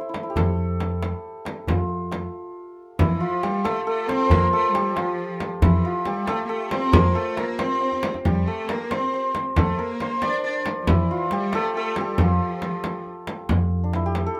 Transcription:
Already playing: santur G4 A4 C5
0.01 santur E4
0.09 santur E4
0.14 santur E4, tombak tek, frame drum
0.23 santur E4
0.30 santur G4
0.36 upright bass F2, santur A4, tombak dum, frame drum
0.59 tombak ka
0.80 tombak tek, frame drum
1.02 tombak tek, frame drum
1.45 tombak tek, frame drum
1.67 upright bass F2, santur F4, tombak dum, frame drum
1.89 tombak ka
2.12 tombak tek, frame drum
2.99 upright bass F2, cello section E3, santur E4, frame drum, tombak dum
3.20 cello section F3, santur F4, tombak ka
3.43 cello section G3, santur G4, tombak tek, frame drum
3.64 cello section A3, santur A4, tombak tek, frame drum
3.87 cello section A3, santur A4
4.08 cello section C4, santur C5, tombak tek, frame drum
4.26 santur C5
4.30 upright bass F2, cello section A#3, santur A#4, tombak dum, frame drum
4.53 cello section A3, santur A4, tombak ka
4.73 cello section G3, santur G4, tombak tek, frame drum
4.96 cello section F3, santur F4, tombak tek, frame drum
5.40 tombak tek, frame drum
5.62 upright bass F2, cello section E3, santur E4, tombak dum, frame drum
5.83 cello section F3, santur F4, tombak ka
6.05 cello section G3, santur G4, tombak tek, frame drum
6.27 cello section A3, santur A4, tombak tek, frame drum
6.44 cello section A#3
6.49 cello section A3, santur A4
6.71 cello section C4, santur C5, tombak tek, frame drum
6.92 upright bass F2, cello section A#3, santur A#4, tombak dum, frame drum
7.14 cello section A3, santur A4
7.37 cello section A#3, santur A#4, tombak tek, frame drum
7.59 cello section C4, santur C5, tombak tek, frame drum
7.81 tombak tek
7.92 tombak ka
8.03 tombak tek, frame drum
8.14 tombak ka
8.25 upright bass F2, cello section G3, santur G4, frame drum, tombak dum
8.47 cello section A3, santur A4, tombak ka
8.67 cello section A#3, santur A#4, tombak tek, frame drum
8.91 cello section C4, santur C5, tombak tek, frame drum
9.14 santur C5
9.35 tombak tek, frame drum
9.56 upright bass F2, cello section A3, santur A4, frame drum, tombak dum
9.78 cello section A#3, santur A#4, tombak ka
10.00 santur C5, tombak tek, frame drum
10.22 cello section D4, santur D5, tombak tek, frame drum
10.43 cello section D4, santur D5
10.66 tombak tek, frame drum
10.81 cello section F3
10.87 upright bass F2, cello section E3, santur E4, frame drum, tombak dum
11.10 santur F4, tombak ka
11.31 cello section G3, santur G4, frame drum
11.52 cello section A3, santur A4, tombak tek, frame drum
11.74 cello section A3, santur A4
11.94 cello section G3, tombak tek, frame drum
12.01 santur G4
12.17 upright bass F2, cello section F3, santur F4, frame drum, tombak dum
12.41 tombak ka
12.62 tombak tek, frame drum
12.84 tombak tek, frame drum
13.06 tombak ka
13.27 tombak tek, frame drum
13.49 upright bass F2, frame drum, tombak dum
13.72 tombak ka
13.84 santur D4
13.93 santur E4, tombak tek, frame drum
14.06 santur G4
14.15 tombak tek, frame drum
14.26 santur A4
14.35 santur A4

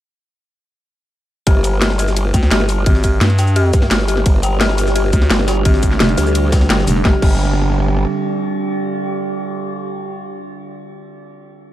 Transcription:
1.47 wobble bass G1, synth bell G4, ambient pad G4, kick, closed hi-hat, ride
1.64 closed hi-hat, ride, shaker
1.82 synth bell G4, snare, closed hi-hat, ride
1.90 snare
1.99 synth bell G4, open hi-hat, ride, shaker
2.05 ambient pad D5, snare, shaker
2.15 ambient pad G5, closed hi-hat, ride
2.34 fm bass D2, synth bell G5, kick, closed hi-hat, ride, shaker
2.43 snare
2.51 wobble bass G1, synth bell G4, snare, closed hi-hat, ride
2.60 snare
2.69 open hi-hat, ride, shaker
2.86 fm bass G#1, synth bell G4, kick, closed hi-hat, ride
2.95 snare
3.04 synth bell G4, kick, closed hi-hat, ride, shaker
3.21 fm bass G2, snare, closed hi-hat, ride
3.30 snare, ride
3.39 synth bell G5, snare, open hi-hat, ride, shaker
3.47 shaker
3.56 synth bell G4, closed hi-hat, ride
3.73 wobble bass G2, kick, closed hi-hat, ride, shaker
3.82 snare
3.91 wobble bass G1, synth bell G4, snare, closed hi-hat, ride
4.00 snare
4.08 synth bell G4, open hi-hat, ride, shaker
4.17 snare
4.26 wobble bass G1, synth drone D3 G3 D4, kick, closed hi-hat, ride
4.37 ambient pad F5
4.43 synth bell G5, closed hi-hat, ride, shaker
4.61 synth bell G4, snare, closed hi-hat, ride
4.69 snare
4.78 open hi-hat, ride, shaker
4.87 snare, shaker
4.96 synth bell G4, closed hi-hat, ride
5.13 fm bass D2, synth bell G4, kick, closed hi-hat, ride, shaker
5.22 snare
5.30 wobble bass G1, snare, closed hi-hat, ride
5.39 snare
5.48 synth bell G5, snare, open hi-hat, ride, shaker
5.65 fm bass G#1, synth bell G4, kick, closed hi-hat, ride
5.74 snare
5.83 kick, closed hi-hat, ride, shaker
5.91 snare
6.00 fm bass F1, synth bell G4, snare, closed hi-hat, ride
6.09 snare, ride
6.18 wobble bass D2, synth bell G4, snare, open hi-hat, ride, shaker
6.26 shaker
6.35 closed hi-hat, ride
6.52 synth bell G5, kick, snare, closed hi-hat, ride, shaker
6.61 snare
6.70 wobble bass G1, synth bell G5, snare, closed hi-hat, ride
6.79 snare
6.87 fm bass F1, open hi-hat, ride, shaker
6.96 snare
7.05 wobble bass G1, synth drone D3 G3 G4 D5, synth bell G4, ambient pad G4, kick, snare
7.10 ambient pad D5
7.16 ambient pad G5
7.22 wobble bass G1, synth bell G4, kick, crash

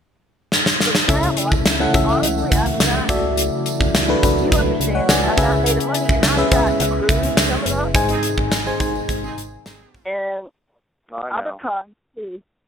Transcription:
0.52 snare
0.66 snare
0.80 snare
0.95 snare
1.08 fm bass C#2, fm electric piano C#3 C#4 E4 A4 E5, string machine C#3 E3 A3 E4, kick, closed hi-hat, tambourine
1.23 closed hi-hat
1.37 closed hi-hat, tambourine
1.52 fm bass C#2, kick, tambourine
1.66 fm bass C#2, snare, closed hi-hat, tambourine
1.80 fm electric piano C#4 E4 A4 F#5
1.94 fm bass C#2, fm electric piano C#4 E4 A4 E5, kick, closed hi-hat, tambourine
2.09 tambourine
2.23 fm bass C#2, closed hi-hat, tambourine
2.38 tambourine
2.51 fm bass C#2, kick, closed hi-hat, tambourine
2.66 closed hi-hat
2.80 fm bass C#2, snare, closed hi-hat, tambourine
3.09 fm bass C#2, fm electric piano C#3 F#4 A4 D5 E5, string machine E3 F#3 A3 E4, kick, closed hi-hat, tambourine
3.37 closed hi-hat, tambourine
3.66 closed hi-hat, tambourine
3.80 fm bass C#2, kick, tambourine
3.95 fm bass C#2, snare, closed hi-hat, tambourine
4.08 fm electric piano D4 F#4 A4 B4
4.23 fm bass C#2, fm electric piano D4 F#4 A4 B4, kick, closed hi-hat, tambourine
4.38 tambourine
4.52 fm bass C#2, kick, closed hi-hat, tambourine
4.80 fm bass C#2, closed hi-hat, tambourine
4.95 fm electric piano C#5 F#5
5.09 fm bass C#2, fm electric piano D5 F#5 G#5, snare, closed hi-hat, tambourine
5.24 fm electric piano E5 A5
5.37 fm bass C#2, fm electric piano C#3 C#4 G#4 B4 E5 G#5, string machine C#3 G#3 B3, kick, closed hi-hat, tambourine
5.52 tambourine
5.66 closed hi-hat, tambourine
5.80 closed hi-hat
5.94 closed hi-hat, tambourine
6.09 fm bass C#2, kick, tambourine
6.23 fm bass C#2, snare, closed hi-hat, tambourine
6.37 fm electric piano C#4 G#4 B4 E5
6.51 fm bass C#2, fm electric piano C#4 G#4 B4 E5, kick, closed hi-hat, tambourine
6.67 tambourine
6.80 fm bass C#2, closed hi-hat, tambourine
7.09 fm bass C#2, kick, closed hi-hat, tambourine
7.23 closed hi-hat
7.37 fm bass C#2, snare, closed hi-hat, tambourine
7.66 fm bass F#1, closed hi-hat, tambourine
7.94 fm bass G#1, fm electric piano G#2 D#4 G#4 C5 G#5, string machine C3 D#3 G#3 D#4, kick, closed hi-hat, tambourine
8.09 analog polysynth C4 D#4 G#4, closed hi-hat
8.23 closed hi-hat, tambourine
8.37 fm bass G#1, kick
8.51 fm bass G#1, snare, closed hi-hat, tambourine
8.66 fm electric piano D#4 G#4 C5 G#5
8.80 fm bass G#1, fm electric piano D#4 G#4 C5 G#5, kick, closed hi-hat, tambourine
8.95 tambourine
9.09 fm bass G#1, kick, closed hi-hat, tambourine
9.24 analog polysynth C4 D#4 G#4, tambourine
9.38 fm bass G#1, closed hi-hat, tambourine
9.66 fm bass G#1, analog polysynth C4 D#4 G#4, snare, closed hi-hat, tambourine
9.95 fm bass G1, kick, open hi-hat, tambourine

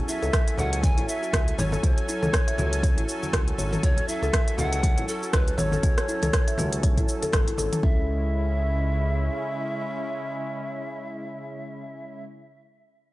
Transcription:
Already playing: analog synth pad F#3 C#4 A4 G#5
0.08 kalimba E4, pan flute E5, cabasa
0.22 analog synth bass C#2, kalimba A4, muted conga, cabasa
0.33 kick, cross-stick, closed hi-hat, cabasa
0.48 kalimba E5, closed hi-hat
0.58 analog synth bass C#2, kalimba F#4, pan flute F#5, muted conga, high conga, low conga, cabasa
0.73 closed hi-hat, cabasa
0.83 kalimba C#5, pan flute G#5, kick, closed hi-hat, high conga, cabasa
0.98 analog synth bass G#1, kalimba E4, closed hi-hat, muted conga
1.08 pan flute E5, cabasa
1.23 kalimba F#4, cabasa
1.33 analog synth bass C#2, kick, cross-stick, closed hi-hat, muted conga, cabasa
1.48 closed hi-hat
1.58 analog synth bass G#1, kalimba C#5, pan flute C#5, mid tom, low conga, cabasa
1.72 kalimba A4, high conga, cabasa
1.83 analog synth bass C#2, kalimba F#4, pan flute C5, kick, closed hi-hat, muted conga, high conga, cabasa
1.95 pan flute C#5, closed hi-hat
2.09 kalimba E4, cabasa
2.22 analog synth bass C#2, kalimba A4, mid tom, muted conga, cabasa
2.33 kick, cross-stick, closed hi-hat, cabasa
2.48 kalimba E5, closed hi-hat
2.58 analog synth bass C#2, kalimba F#4, muted conga, high conga, low conga, cabasa
2.73 closed hi-hat, cabasa
2.83 kalimba C#5, kick, closed hi-hat, cabasa
2.97 analog synth bass G#1, kalimba E4, closed hi-hat, muted conga
3.09 cabasa
3.23 kalimba F#4, high conga, cabasa
3.33 analog synth bass C#2, kalimba F#4, kick, cross-stick, closed hi-hat, muted conga, cabasa
3.48 closed hi-hat
3.58 analog synth bass G#1, kalimba C#5, high conga, cabasa
3.73 kalimba A4, mid tom, cabasa
3.83 analog synth bass C#2, kalimba F#4, pan flute C#5, kick, closed hi-hat, muted conga, high conga, cabasa
3.97 closed hi-hat, low conga
4.08 kalimba E4, pan flute E5, cabasa
4.22 analog synth bass C#2, kalimba A4, muted conga, cabasa
4.33 kick, cross-stick, closed hi-hat, cabasa
4.48 kalimba E5, closed hi-hat
4.58 analog synth bass C#2, kalimba F#4, pan flute F#5, muted conga, high conga, low conga, cabasa
4.73 closed hi-hat, cabasa
4.83 kalimba C#5, kick, closed hi-hat, high conga, cabasa
4.98 analog synth bass G#1, kalimba E4, closed hi-hat, muted conga
5.08 pan flute A4, cabasa
5.23 kalimba F#4, cabasa
5.33 analog synth bass C#2, pan flute B4, kick, cross-stick, closed hi-hat, muted conga, cabasa
5.48 closed hi-hat
5.58 analog synth bass G#1, pan flute C#5, kalimba C#5, mid tom, low conga, cabasa
5.72 kalimba A4, high conga, cabasa
5.83 analog synth bass C#2, kalimba F#4, kick, closed hi-hat, muted conga, high conga, cabasa
5.98 cross-stick, closed hi-hat
6.08 kalimba E4, cabasa
6.22 analog synth bass C#2, kalimba A4, closed hi-hat, mid tom, muted conga, cabasa
6.33 kick, cross-stick, closed hi-hat, cabasa
6.48 kalimba E5, closed hi-hat, cabasa
6.58 analog synth bass C#2, kalimba F#4, mid tom, muted conga, high conga, low conga, cabasa
6.73 closed hi-hat, cabasa
6.83 kalimba C#5, kick, closed hi-hat, low conga, cabasa
6.98 analog synth bass G#1, kalimba E4, kick, closed hi-hat, muted conga, cabasa
7.09 cabasa
7.23 kalimba A4, closed hi-hat, high conga, cabasa
7.33 analog synth bass G#1, kalimba A4, kick, cross-stick, closed hi-hat, muted conga, cabasa
7.48 kalimba E4, closed hi-hat
7.58 analog synth bass G#1, kalimba A4, high conga, cabasa
7.72 kalimba C#4, closed hi-hat, mid tom, cabasa
7.83 analog synth bass C#2, analog synth pad C#3 G#3 C#4 E4, kalimba C#4, pan flute E5, kick

